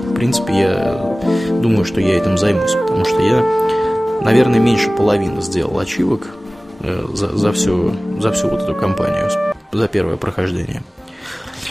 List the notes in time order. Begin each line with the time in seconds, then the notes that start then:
Already playing: G3 A#3 C4 E4 A#4
0.33 D5 A#5
0.48 A#4 G5
0.71 G4 E5
0.86 D5
1.10 E4 C5
1.22 F3 A3 C4
1.26 E4 A4
2.03 D5
2.54 C5
2.82 A4
4.20 G4
4.29 G3 A3 B3
4.34 E4 A4
4.39 C#4
7.38 E3 A3
7.42 F#3 D4 A4
8.21 D5
8.71 C#5
8.97 D5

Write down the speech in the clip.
В принципе, я думаю, что я этим займусь, потому что я, наверное, меньше половины сделал ачивок за, за, всю, за всю вот эту компанию, за первое прохождение.